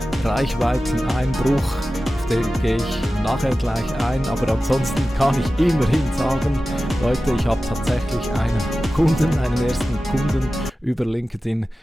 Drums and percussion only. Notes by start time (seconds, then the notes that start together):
0.01 shaker
0.13 kick, snare, closed hi-hat, shaker
0.25 shaker
0.37 closed hi-hat, open hi-hat
0.50 snare, shaker
0.61 kick, closed hi-hat, shaker
0.73 snare, shaker
0.85 closed hi-hat, open hi-hat
0.98 shaker
1.09 kick, snare, closed hi-hat, shaker
1.22 snare, shaker
1.33 snare, closed hi-hat, open hi-hat
1.46 shaker
1.58 kick, closed hi-hat, shaker
1.70 snare, shaker
1.82 closed hi-hat, open hi-hat
1.95 snare, shaker
2.06 kick, snare, closed hi-hat, shaker
2.19 shaker
2.31 closed hi-hat, open hi-hat
2.43 shaker
2.55 kick, closed hi-hat, shaker
2.67 shaker
2.79 closed hi-hat, open hi-hat
2.91 shaker
3.03 kick, snare, closed hi-hat, shaker
3.16 shaker
3.27 closed hi-hat, open hi-hat
3.40 shaker
3.52 kick, closed hi-hat, shaker
3.64 snare, shaker
3.76 closed hi-hat, open hi-hat
3.88 shaker
4.00 kick, snare, closed hi-hat, shaker
4.12 shaker
4.24 closed hi-hat, open hi-hat
4.37 snare, shaker
4.48 kick, closed hi-hat, shaker
4.61 snare, shaker
4.72 closed hi-hat, open hi-hat
4.85 shaker
4.96 kick, snare, closed hi-hat, shaker
5.09 snare, shaker
5.21 snare, closed hi-hat, open hi-hat
5.33 shaker
5.45 kick, closed hi-hat, shaker
5.58 snare, shaker
5.69 closed hi-hat, open hi-hat
5.82 snare, shaker
5.93 kick, snare, closed hi-hat, shaker
6.06 shaker
6.17 closed hi-hat, open hi-hat
6.30 shaker
6.42 kick, closed hi-hat, shaker
6.54 shaker
6.66 closed hi-hat, open hi-hat
6.79 shaker
6.90 kick, snare, closed hi-hat, shaker
7.03 shaker
7.14 closed hi-hat, open hi-hat
7.27 shaker
7.38 kick, closed hi-hat, shaker
7.51 snare, shaker
7.63 closed hi-hat, open hi-hat
7.75 shaker
7.87 kick, snare, closed hi-hat, shaker
8.00 shaker
8.11 closed hi-hat, open hi-hat
8.23 snare, shaker
8.35 kick, closed hi-hat, shaker
8.48 snare, shaker
8.60 closed hi-hat, open hi-hat
8.72 shaker
8.84 kick, snare, closed hi-hat, shaker
8.96 snare, shaker
9.08 snare, closed hi-hat, open hi-hat
9.20 shaker
9.32 kick, closed hi-hat, shaker
9.45 snare, shaker
9.56 closed hi-hat, open hi-hat
9.69 snare, shaker
9.81 kick, snare, closed hi-hat, shaker
9.93 shaker
10.04 closed hi-hat, open hi-hat
10.17 shaker
10.29 kick, closed hi-hat, shaker
10.41 shaker
10.53 closed hi-hat, open hi-hat
10.66 shaker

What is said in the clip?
Reichweiteneinbruch, auf den gehe ich nachher gleich ein, aber ansonsten kann ich immerhin sagen, Leute, ich habe tatsächlich einen Kunden, einen ersten Kunden über LinkedIn